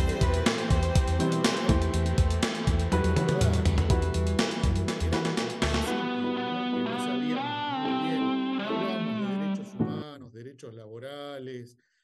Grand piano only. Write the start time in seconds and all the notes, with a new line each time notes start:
Already playing: G3 C4 E4 C5
1.19 G3 C4 E4 C5
1.68 A3 E4 G4 C5
2.91 G3 E4 F#4 B4
3.16 G3 E4 F#4 B4
3.90 G3 E4 F#4 B4
5.12 G3 E4 F#4 B4
5.86 G3 E4 F#4 B4
6.23 G3 E4 F#4 B4
6.72 G3 E4 F#4 B4
7.83 G3 C4 E4 A4
8.20 G3 C4 E4 A4
8.69 G3 C4 E4 A4
9.79 A2 E3 A3 D4 F#4